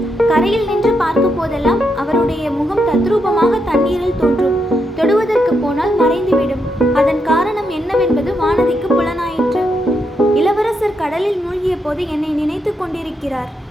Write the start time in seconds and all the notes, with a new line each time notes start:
Already playing: A#3 C#4 F#4 A#4
0.20 A#4
0.36 A#3 C#4 F#4 A#4
0.68 G#4
0.84 A#3 C#4 F#4 A#4
1.16 A#3 C#4 F#4 A#4 C#5
1.65 A#3 C#4 F#4 A#4
1.80 C#5
2.13 A#3 C#4 F#4 A#4
2.77 A#4
2.94 A#3 C#4 F#4 A#4
3.26 G#4
3.42 A#3 C#4 F#4 A#4
3.74 A#3 C#4 F#4 A#4 C#5
4.22 A#3 C#4 F#4 A#4
4.39 F#4
4.71 A#3 C#4 F#4 A#4
5.03 B3 D#4 G#4 B4
5.35 B4
5.51 B3 D#4 G#4 B4
5.84 G#4
6.00 B3 D#4 G#4 B4
6.32 B3 D#4 G#4 B4 C#5
6.80 B3 D#4 G#4 B4
6.97 C#5
7.29 B3 D#4 G#4 B4
7.94 B4
8.10 B3 D#4 G#4 B4
8.42 G#4
8.58 B3 D#4 G#4 B4
8.90 B3 D#4 G#4 B4 C#5
9.38 B3 D#4 G#4 B4
9.55 F#4
9.87 B3 D#4 G#4 B4
10.19 B3 D#4 G#4 B4